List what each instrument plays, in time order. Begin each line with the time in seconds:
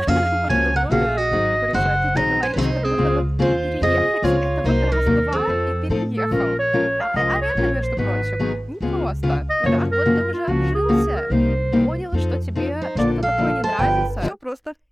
0.07 upright bass F2, steel-string acoustic guitar C#3 F3 A#3 C#4 F#4 G#4, clarinet F5
0.48 upright bass C#2, steel-string acoustic guitar C#3 F3 A#3 C#4 F#4 C#5, clarinet G#5
0.76 steel-string acoustic guitar A#4, clarinet F#5
0.90 upright bass A#1, steel-string acoustic guitar C#3 F3 A#3 C#4 F#4 G#4, clarinet F5
1.17 steel-string acoustic guitar F#4, clarinet D#5
1.31 upright bass G#1, steel-string acoustic guitar D#3 F#3 C4 D#4 G#4
1.73 upright bass F#1, steel-string acoustic guitar D#3 F#3 C4 D#4 G#4 C5, clarinet F#5
2.15 upright bass A#1, steel-string acoustic guitar D#3 F#3 C4 D#4 G#4 D#5, clarinet A#5
2.43 steel-string acoustic guitar C5, clarinet G#5
2.53 upright bass C2, steel-string acoustic guitar D#3 C#4, clarinet B4
2.57 steel-string acoustic guitar F#3 C4 D#4 G#4, clarinet C5
2.84 steel-string acoustic guitar C4, clarinet G#4
2.97 upright bass C#2, steel-string acoustic guitar C#3 G#3 C4 F4 G#4
3.39 upright bass D#2, steel-string acoustic guitar C#3 G#3 C4 F4 G#4, clarinet C5
3.81 upright bass F2, steel-string acoustic guitar C#3 G#3 C4 F4 G#4, clarinet D#5
4.08 muted upright bass stroke
4.22 upright bass C#2, steel-string acoustic guitar C#3 G#3 C4 F4 G#4, clarinet C#5
4.64 upright bass C2, steel-string acoustic guitar C3 F#3 A#3 D#4 A#4, clarinet C5
4.92 steel-string acoustic guitar D#4, clarinet A#4
5.06 upright bass D#2, steel-string acoustic guitar C3 F#3 A#3 D#4 A#4
5.33 steel-string acoustic guitar C4, clarinet A4
5.47 upright bass F2, steel-string acoustic guitar F3 C4 D#4 A4
5.89 upright bass A2, steel-string acoustic guitar F3 C4 D#4 A4
6.18 clarinet A4
6.31 upright bass A#1, steel-string acoustic guitar F3 G#3 C#4 F4 A#4, clarinet A#4
6.59 clarinet C#5
6.73 steel-string acoustic guitar F3 G#3 C#4 F4 A#4
7.01 clarinet F5
7.14 upright bass C2, steel-string acoustic guitar F3 G#3 C#4 F4 A#4, clarinet D#5
7.41 clarinet C#5
7.55 upright bass A#1, steel-string acoustic guitar F3 G#3 C#4 F4 A#4
7.83 clarinet C5
7.97 upright bass G#1, steel-string acoustic guitar D#3 F#3 B3 D#4 G#4, clarinet B4
8.39 steel-string acoustic guitar D#3 F#3 B3 D#4 G#4
8.80 upright bass C#2, steel-string acoustic guitar C#3 G#3 B3 F4 G#4
9.23 steel-string acoustic guitar C#3 G#3 B3 F4 G#4
9.50 clarinet D#5
9.64 upright bass F#2, steel-string acoustic guitar C#3 F3 A#3 C#4 F#4, clarinet C#5
9.92 clarinet A#4
10.05 steel-string acoustic guitar C#3 F3 A#3 C#4 F#4
10.34 clarinet F4
10.47 upright bass C#2, steel-string acoustic guitar C#3 F3 A#3 C#4 F#4, clarinet F#4
10.75 clarinet G#4
10.89 steel-string acoustic guitar C#3 F3 A#3 C#4 F#4
11.17 clarinet A#4
11.30 upright bass C2, steel-string acoustic guitar C3 G3 A#3 D#4 G4, clarinet C5
11.72 steel-string acoustic guitar C3 G3 A#3 D#4 G4
12.12 upright bass F2, steel-string acoustic guitar F3 C4 D#4 A4
12.55 steel-string acoustic guitar F3 C4 D#4 A4
12.82 steel-string acoustic guitar D#4, clarinet C5
12.95 upright bass A#1, steel-string acoustic guitar D3 F3 A#3 D4 F4 A4, clarinet D5
13.23 steel-string acoustic guitar A4, clarinet F5
13.38 steel-string acoustic guitar D3 F3 A#3 D4 A4
13.64 steel-string acoustic guitar C5, clarinet A5
13.79 upright bass G1, steel-string acoustic guitar D3 F3 B3 D4 G4 B4, clarinet G5
14.22 steel-string acoustic guitar D3 F3 B3 D4 G4